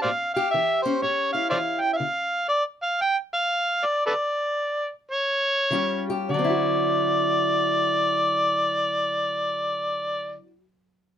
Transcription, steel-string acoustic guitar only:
0.04 A2
0.36 G4
0.54 E3
0.86 C#4
1.02 A2
1.34 E4
1.52 E3
2.00 D3
5.71 D#3 G3 C#4 F4 G4
6.10 G4
6.29 D3
6.34 F#3
6.39 C4
6.44 E4
6.50 F#4

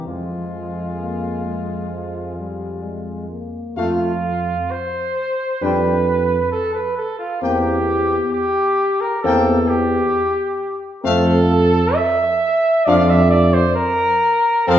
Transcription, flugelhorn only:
0.06 G#3
3.77 F4
4.71 C5
5.62 B4
6.51 A4
6.75 B4
6.97 A4
7.19 F4
7.42 G4
8.33 G4
9.01 A#4
9.22 A4
9.68 G4
11.04 A4
11.95 E5
12.86 D5
13.10 E5
13.30 D5
13.54 C5
13.76 A#4
14.68 A4

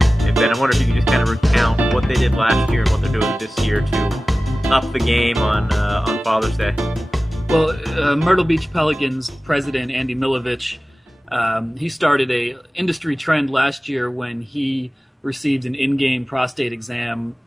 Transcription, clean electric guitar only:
0.36 F4 A4 D5
1.07 F4 A4 D5
1.79 F4 A4 D5
2.50 E4 G4 C5
3.21 E4 G4 C5
3.93 E4 G4 C5
4.64 E4 G4 C5
5.36 F4 A4 D5
6.07 F4 A4 D5
6.78 F4 A4 D5
7.49 F4 A4 D5
8.21 E4 G4 C5
8.92 E4 G4 C5
9.64 E4 G4 C5
10.35 E4 G4 C5
11.06 F4 A4 D5
11.78 F4 A4 D5
12.49 F4 A4 D5
13.20 F4 A4 D5

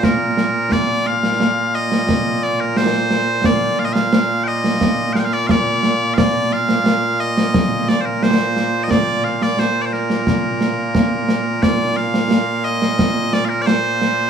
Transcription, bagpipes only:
Already playing: A#2 A#3 F4
0.04 A#4
0.72 D5
1.07 F5
1.75 D#5
2.43 D5
2.60 A#4
2.77 C5
3.45 D5
3.79 F5
3.85 D#5
3.93 F5
4.44 D#5 G5
5.13 F5 G5
5.19 G5
5.25 F5
5.33 D5
5.47 D5 F5
6.14 F5
6.18 D5
6.53 F5
7.20 D#5
7.88 D5
8.01 C5
8.06 A#4
8.23 C5
8.83 D#5
8.90 D5
9.24 F5
9.43 D5
9.59 C5
9.81 C5 D5
9.93 A#4
11.63 D5
11.96 F5
12.64 D#5
13.33 D5
13.45 F5
13.49 A#4
13.62 D5
13.66 C5

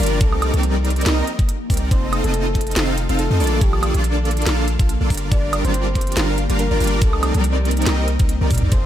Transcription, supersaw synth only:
0.00 G3 D4 F4 A#4 D5
0.21 G3 C4 D#4 A#4 D5
0.54 G3 C4 D#4 A#4 D5
1.06 G3 C4 D#4 A#4 D#5
1.70 G3 C4 D#4 A#4 D5
1.91 C4 D#4 F4 A4 D#5
2.24 C4 D#4 F4 A4 D#5
2.76 C4 D#4 F4 A4 F5
3.09 C4 D#4 F4 A4 F5
3.31 C4 D#4 F4 A4 D#5
3.40 A#3 D4 F4 A4 D5
3.61 A#3 D4 F4 A4 D5
3.94 A#3 D4 F4 A4 D5
4.47 A#3 D4 F4 A4 F5
4.79 A#3 D4 F4 A4 F5
5.01 A#3 D4 F4 A4 D5
5.10 G3 D4 F4 A#4 D5
5.31 G3 D4 F4 A#4 D5
5.65 G3 D4 F4 A#4 D5
6.17 G3 D4 F4 A#4 F5
6.49 G3 D4 F4 A#4 F5
6.71 G3 D4 F4 A#4 D5
6.81 G3 D4 F4 A#4 D5
7.02 G3 C4 D#4 A#4 D5
7.35 G3 C4 D#4 A#4 D5
7.87 G3 C4 D#4 A#4 D#5
8.20 G3 C4 D#4 A#4 D#5
8.41 G3 C4 D#4 A#4 D5
8.51 G3 C4 D#4 A#4 D5
8.72 C4 D#4 F4 A4 D#5

